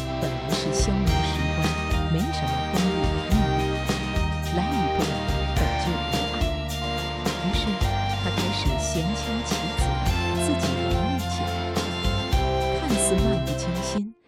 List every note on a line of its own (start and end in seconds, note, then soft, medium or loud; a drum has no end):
0.00 0.75 C2 medium
0.00 5.52 G4 medium
0.00 0.79 E5 medium
0.00 1.03 E5 medium
0.00 1.03 C6 medium
0.08 0.23 G3 medium
0.08 0.21 C4 soft
0.08 0.24 E4 medium
0.08 0.25 G4 medium
0.22 0.49 E3 medium
0.22 0.51 G3 medium
0.22 0.50 C4 medium
0.22 0.51 E4 medium
0.22 0.52 G4 medium
0.22 closed hi-hat medium
0.22 shaker medium
0.49 0.92 C3 medium
0.49 0.75 E3 medium
0.49 0.66 G3 loud
0.49 0.79 C4 medium
0.49 0.63 E4 loud
0.49 0.62 G4 loud
0.49 snare loud
0.49 closed hi-hat loud
0.49 shaker loud
0.63 0.76 G3 medium
0.63 0.77 E4 medium
0.63 0.78 G4 medium
0.63 closed hi-hat soft
0.76 1.06 C2 medium
0.76 1.04 E3 medium
0.76 0.93 G3 medium
0.76 0.91 E4 medium
0.76 0.90 G4 medium
0.76 kick medium
0.76 closed hi-hat medium
0.76 shaker medium
0.81 0.94 C4 medium
0.91 1.05 G3 medium
0.91 1.05 E4 medium
0.91 1.07 G4 medium
0.97 1.08 C4 soft
1.04 1.34 D#2 loud
1.04 1.31 D#3 medium
1.04 1.49 G3 medium
1.04 1.32 A#3 loud
1.04 1.34 D#4 medium
1.04 1.35 G4 loud
1.04 5.51 D#5 medium
1.04 1.33 G5 loud
1.04 10.01 A#5 medium
1.04 kick loud
1.04 crash loud
1.04 shaker loud
1.32 1.88 D#2 medium
1.32 1.60 D#3 medium
1.32 1.61 A#3 medium
1.32 1.63 D#4 medium
1.32 1.63 G4 medium
1.32 closed hi-hat medium
1.32 shaker medium
1.36 1.95 D#5 loud
1.48 1.62 A#3 soft
1.48 1.62 D#4 medium
1.48 1.62 G4 medium
1.60 1.89 D#3 loud
1.60 2.05 G3 medium
1.60 1.78 A#3 medium
1.60 1.76 D#4 loud
1.60 1.74 G4 loud
1.60 closed hi-hat medium
1.60 shaker loud
1.64 snare loud
1.75 1.89 A#3 medium
1.75 1.89 D#4 medium
1.75 1.90 G4 medium
1.75 closed hi-hat medium
1.89 2.99 D#2 medium
1.89 2.22 F5 medium
1.89 muted overdriven electric guitar stroke soft
1.89 kick loud
1.89 closed hi-hat medium
1.89 shaker medium
2.04 2.32 A#3 soft
2.04 2.31 D#4 medium
2.04 2.30 G4 medium
2.18 2.78 G5 loud
2.18 closed hi-hat medium
2.18 shaker medium
2.31 2.45 A#3 medium
2.31 2.45 D#4 medium
2.31 2.46 G4 medium
2.31 closed hi-hat soft
2.44 2.71 D#3 medium
2.44 2.75 G3 medium
2.44 2.73 A#3 medium
2.44 2.73 D#4 medium
2.44 2.74 G4 medium
2.44 closed hi-hat medium
2.44 shaker medium
2.72 2.99 D#3 loud
2.72 2.88 A#3 medium
2.72 2.86 D#4 loud
2.72 2.85 G4 medium
2.72 closed hi-hat medium
2.72 shaker medium
2.76 3.04 D#3 medium
2.76 3.02 G3 medium
2.76 3.32 F5 loud
2.76 snare loud
2.86 3.01 A#3 medium
2.86 3.01 D#4 medium
2.86 3.02 G4 medium
2.90 closed hi-hat soft
3.00 3.17 D#2 loud
3.00 3.26 D#3 medium
3.00 3.17 G3 medium
3.00 3.16 A#3 medium
3.00 3.14 D#4 medium
3.00 3.12 G4 medium
3.00 kick medium
3.00 closed hi-hat medium
3.13 3.28 A#3 medium
3.13 3.29 D#4 medium
3.13 3.30 G4 medium
3.18 closed hi-hat soft
3.28 3.55 D#3 medium
3.28 3.73 G3 medium
3.28 3.57 A#3 loud
3.28 3.57 D#4 loud
3.28 3.58 G4 loud
3.28 shaker loud
3.32 4.12 C2 loud
3.32 3.61 G5 loud
3.32 kick loud
3.32 closed hi-hat loud
3.56 3.83 D#3 medium
3.56 3.84 A#3 medium
3.56 3.84 D#4 medium
3.56 3.85 G4 medium
3.56 4.44 D#5 loud
3.56 shaker medium
3.60 closed hi-hat medium
3.72 3.88 A#3 soft
3.72 3.88 D#4 medium
3.72 3.87 G4 medium
3.72 closed hi-hat soft
3.84 4.13 D#3 medium
3.84 4.01 A#3 loud
3.84 3.99 D#4 medium
3.84 3.98 G4 loud
3.84 shaker medium
3.88 4.30 D#3 medium
3.88 4.30 G3 medium
3.88 4.30 A#3 medium
3.88 4.28 D#4 medium
3.88 snare loud
3.88 closed hi-hat loud
3.99 4.14 A#3 medium
3.99 4.13 D#4 medium
3.99 4.13 G4 medium
4.03 closed hi-hat medium
4.14 5.24 D#2 medium
4.14 muted overdriven electric guitar stroke medium
4.14 kick medium
4.14 closed hi-hat medium
4.14 shaker medium
4.28 4.57 A#3 soft
4.28 4.56 D#4 medium
4.28 4.55 G4 medium
4.28 closed hi-hat soft
4.43 5.02 G5 loud
4.43 closed hi-hat loud
4.43 shaker medium
4.56 4.71 A#3 medium
4.56 4.71 D#4 medium
4.56 4.72 G4 medium
4.70 4.97 D#3 medium
4.70 4.98 G3 medium
4.70 4.99 A#3 medium
4.70 4.99 D#4 medium
4.70 5.00 G4 medium
4.70 closed hi-hat medium
4.70 shaker medium
4.98 5.25 D#3 medium
4.98 5.26 G3 medium
4.98 5.15 A#3 medium
4.98 5.14 D#4 loud
4.98 5.12 G4 loud
4.98 5.59 F5 loud
4.98 snare loud
4.98 closed hi-hat loud
4.98 shaker loud
5.13 5.27 A#3 medium
5.13 5.27 D#4 medium
5.13 5.28 G4 medium
5.13 closed hi-hat soft
5.26 5.55 C#2 medium
5.26 5.53 D#3 medium
5.26 5.42 G3 medium
5.26 5.43 A#3 medium
5.26 5.41 D#4 medium
5.26 5.40 G4 medium
5.26 kick medium
5.26 closed hi-hat medium
5.26 shaker medium
5.41 5.55 A#3 medium
5.41 5.54 D#4 medium
5.41 5.54 G4 medium
5.55 5.83 D2 medium
5.55 5.82 D3 medium
5.55 5.99 F3 medium
5.55 5.84 A#3 loud
5.55 5.85 D4 loud
5.55 10.02 F4 medium
5.55 5.86 F4 loud
5.55 5.99 A#4 medium
5.55 10.03 D5 medium
5.55 5.88 G5 loud
5.55 kick loud
5.55 crash loud
5.55 shaker loud
5.83 6.37 D2 medium
5.83 6.11 D3 medium
5.83 6.13 A#3 medium
5.83 6.14 D4 medium
5.83 6.15 F4 medium
5.83 6.43 F5 loud
5.83 closed hi-hat medium
5.83 shaker medium
6.00 6.12 A#3 soft
6.00 6.12 D4 medium
6.00 6.13 A#4 medium
6.12 6.40 D3 medium
6.12 6.55 F3 medium
6.12 6.29 A#3 medium
6.12 6.28 D4 loud
6.12 6.26 F4 loud
6.12 6.54 A#4 medium
6.12 snare loud
6.12 closed hi-hat loud
6.12 shaker loud
6.26 6.40 A#3 soft
6.26 6.40 D4 medium
6.26 6.41 F4 medium
6.26 closed hi-hat medium
6.40 7.49 D2 medium
6.40 6.69 E5 loud
6.40 muted overdriven electric guitar stroke soft
6.40 kick loud
6.40 closed hi-hat medium
6.40 shaker medium
6.55 6.83 A#3 soft
6.55 6.82 D4 soft
6.55 6.81 A#4 medium
6.69 7.22 F5 loud
6.69 closed hi-hat loud
6.69 shaker loud
6.82 6.96 A#3 medium
6.82 6.97 D4 medium
6.82 6.98 F4 medium
6.82 6.96 A#4 medium
6.82 closed hi-hat soft
6.96 7.23 D3 medium
6.96 7.11 F3 medium
6.96 7.24 A#3 medium
6.96 7.25 D4 medium
6.96 7.27 F4 medium
6.96 7.09 A#4 medium
6.96 closed hi-hat medium
6.96 shaker medium
7.10 7.24 A#3 soft
7.10 7.25 D4 soft
7.10 7.24 A#4 soft
7.24 7.50 D3 loud
7.24 7.50 F3 medium
7.24 7.40 A#3 loud
7.24 7.38 D4 loud
7.24 7.37 F4 medium
7.24 7.53 A#4 loud
7.24 snare loud
7.24 closed hi-hat medium
7.24 shaker loud
7.28 7.86 F5 loud
7.38 7.51 A#3 medium
7.38 7.53 D4 medium
7.38 7.54 F4 medium
7.38 closed hi-hat soft
7.51 7.66 D2 medium
7.51 7.78 D3 medium
7.51 7.66 F3 medium
7.51 7.67 A#3 medium
7.51 7.66 D4 medium
7.51 7.65 F4 medium
7.51 7.66 A#4 medium
7.51 kick medium
7.51 closed hi-hat medium
7.51 shaker medium
7.66 7.78 A#3 medium
7.66 7.80 D4 medium
7.66 7.81 F4 medium
7.66 7.81 A#4 soft
7.66 closed hi-hat soft
7.79 8.62 G1 medium
7.79 8.05 D3 loud
7.79 8.23 F3 medium
7.79 8.06 A#3 loud
7.79 8.07 D4 loud
7.79 8.09 F4 loud
7.79 8.23 A#4 medium
7.79 kick loud
7.79 closed hi-hat loud
7.79 shaker loud
7.85 8.15 G5 loud
8.06 8.33 D3 medium
8.06 8.35 A#3 medium
8.06 8.35 D4 medium
8.06 8.37 F4 medium
8.06 closed hi-hat medium
8.10 8.71 F5 loud
8.10 shaker medium
8.24 8.37 A#3 soft
8.24 8.37 D4 medium
8.24 8.37 A#4 medium
8.24 closed hi-hat soft
8.34 8.62 D3 loud
8.34 8.79 F3 medium
8.34 8.50 A#3 loud
8.34 8.49 D4 loud
8.34 8.48 F4 loud
8.34 8.79 A#4 medium
8.34 snare loud
8.34 closed hi-hat loud
8.39 shaker loud
8.48 8.63 A#3 medium
8.48 8.63 D4 medium
8.48 8.63 F4 medium
8.48 closed hi-hat medium
8.63 9.74 D2 medium
8.63 muted overdriven electric guitar stroke medium
8.63 kick medium
8.63 closed hi-hat medium
8.63 shaker medium
8.69 8.98 E5 loud
8.80 9.09 A#3 soft
8.80 9.09 D4 soft
8.80 9.08 A#4 medium
8.80 closed hi-hat soft
8.94 9.52 F5 medium
8.94 closed hi-hat loud
8.94 shaker medium
9.05 9.19 A#3 medium
9.05 9.21 D4 medium
9.05 9.21 F4 medium
9.05 9.23 A#4 medium
9.19 9.47 D3 medium
9.19 9.48 A#3 medium
9.19 9.49 D4 medium
9.19 9.50 F4 medium
9.19 closed hi-hat medium
9.19 shaker medium
9.24 9.50 F3 medium
9.24 9.50 A#3 medium
9.24 9.52 A#4 medium
9.48 9.76 D3 medium
9.48 9.79 F3 medium
9.48 9.65 A#3 loud
9.48 9.64 D4 loud
9.48 9.62 F4 loud
9.48 9.83 F5 loud
9.48 snare loud
9.48 closed hi-hat loud
9.48 shaker loud
9.53 9.80 A#4 medium
9.63 9.78 A#3 medium
9.63 9.78 D4 medium
9.63 9.79 F4 medium
9.63 closed hi-hat soft
9.78 10.05 C2 medium
9.78 10.04 D3 medium
9.78 9.93 F3 medium
9.78 9.94 A#3 medium
9.78 9.92 D4 medium
9.78 9.90 F4 loud
9.78 10.11 G5 loud
9.78 kick medium
9.78 closed hi-hat medium
9.78 shaker medium
9.82 9.92 A#4 medium
9.91 10.06 A#3 medium
9.91 10.05 D4 medium
9.91 10.04 F4 medium
9.91 10.07 A#4 medium
10.05 10.60 F2 medium
10.05 10.33 F2 loud
10.05 10.61 C3 loud
10.05 10.31 F3 loud
10.05 10.33 A3 loud
10.05 10.34 C4 loud
10.05 12.30 F4 medium
10.05 10.35 F4 loud
10.05 13.98 C5 medium
10.05 12.30 A5 medium
10.05 kick loud
10.05 crash loud
10.05 shaker medium
10.10 10.48 A4 medium
10.10 10.36 A5 loud
10.32 10.88 F2 medium
10.32 10.62 F3 medium
10.32 10.62 A3 medium
10.32 10.63 C4 medium
10.32 10.63 F4 medium
10.32 closed hi-hat medium
10.32 shaker medium
10.37 10.68 E5 loud
10.49 10.61 C4 soft
10.49 10.62 F4 soft
10.49 10.62 A4 medium
10.61 11.05 F2 loud
10.61 11.05 C3 medium
10.61 10.77 F3 loud
10.61 10.77 A3 loud
10.61 10.76 C4 loud
10.61 10.74 F4 loud
10.61 11.05 A4 medium
10.61 snare loud
10.61 closed hi-hat loud
10.61 shaker medium
10.67 10.95 F5 medium
10.76 10.90 F3 medium
10.76 10.90 A3 medium
10.76 10.91 C4 medium
10.76 10.90 F4 medium
10.76 closed hi-hat medium
10.90 12.00 F2 medium
10.90 11.19 G5 loud
10.90 muted overdriven electric guitar stroke medium
10.90 kick medium
10.90 closed hi-hat medium
10.90 shaker medium
11.06 11.34 C4 soft
11.06 11.33 F4 soft
11.06 11.31 A4 medium
11.18 11.72 F5 loud
11.18 closed hi-hat loud
11.18 shaker loud
11.31 11.44 F3 medium
11.31 11.45 A3 medium
11.31 11.47 C4 medium
11.31 11.47 F4 medium
11.31 11.47 A4 medium
11.31 closed hi-hat soft
11.45 11.73 F3 medium
11.45 11.74 A3 medium
11.45 11.75 C4 medium
11.45 11.75 F4 medium
11.45 11.76 A4 medium
11.45 closed hi-hat medium
11.45 shaker medium
11.73 12.17 F2 loud
11.73 12.18 C3 loud
11.73 11.90 F3 loud
11.73 11.89 A3 loud
11.73 11.88 C4 loud
11.73 11.86 F4 loud
11.73 12.33 F5 loud
11.73 snare loud
11.73 closed hi-hat medium
11.73 shaker loud
11.77 12.05 A4 loud
11.88 11.99 F3 medium
11.88 12.01 A3 medium
11.88 12.03 C4 medium
11.88 12.03 F4 medium
11.88 closed hi-hat soft
12.01 12.18 G2 loud
12.01 12.18 F3 medium
12.01 12.17 A3 medium
12.01 12.16 C4 medium
12.01 12.14 F4 medium
12.01 kick loud
12.01 shaker medium
12.05 12.16 A4 medium
12.05 closed hi-hat medium
12.16 12.31 F3 medium
12.16 12.31 A3 medium
12.16 12.33 C4 medium
12.16 12.30 F4 medium
12.16 12.32 A4 medium
12.16 closed hi-hat soft
12.30 13.14 C2 medium
12.30 12.87 C3 medium
12.30 12.58 E3 medium
12.30 12.60 G3 loud
12.30 12.60 C4 loud
12.30 13.98 E4 medium
12.30 12.61 E4 loud
12.30 13.98 G5 medium
12.30 12.89 G5 loud
12.30 kick loud
12.30 closed hi-hat medium
12.30 shaker loud
12.34 12.72 G4 medium
12.59 12.88 E3 medium
12.59 12.89 G3 medium
12.59 12.90 C4 medium
12.59 12.90 E4 medium
12.59 closed hi-hat medium
12.59 shaker medium
12.73 12.89 C4 soft
12.73 12.89 E4 medium
12.73 12.88 G4 medium
12.73 closed hi-hat soft
12.88 13.31 C3 loud
12.88 13.16 E3 medium
12.88 13.06 G3 loud
12.88 13.04 C4 loud
12.88 13.02 E4 loud
12.88 13.31 G4 loud
12.88 13.48 E5 loud
12.88 snare loud
12.88 closed hi-hat medium
12.88 shaker medium
13.03 13.17 G3 medium
13.03 13.17 C4 medium
13.03 13.18 E4 medium
13.03 closed hi-hat medium
13.17 13.98 C2 medium
13.17 muted overdriven electric guitar stroke soft
13.17 kick medium
13.17 closed hi-hat medium
13.17 shaker medium
13.32 13.62 C4 soft
13.32 13.61 E4 medium
13.32 13.61 G4 medium
13.32 closed hi-hat soft
13.46 13.98 C5 medium
13.46 closed hi-hat loud
13.46 shaker medium
13.60 13.74 G3 medium
13.60 13.75 C4 medium
13.60 13.76 E4 medium
13.60 13.75 G4 medium
13.74 13.98 E3 medium
13.74 13.98 G3 medium
13.74 13.98 C4 medium
13.74 13.98 E4 medium
13.74 13.98 G4 medium
13.74 closed hi-hat medium
13.74 shaker medium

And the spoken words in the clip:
本来是消磨时光，没什么功利目的，来与不来本就无碍。于是他开始闲敲棋子，自己玩味起来，看似漫不经心。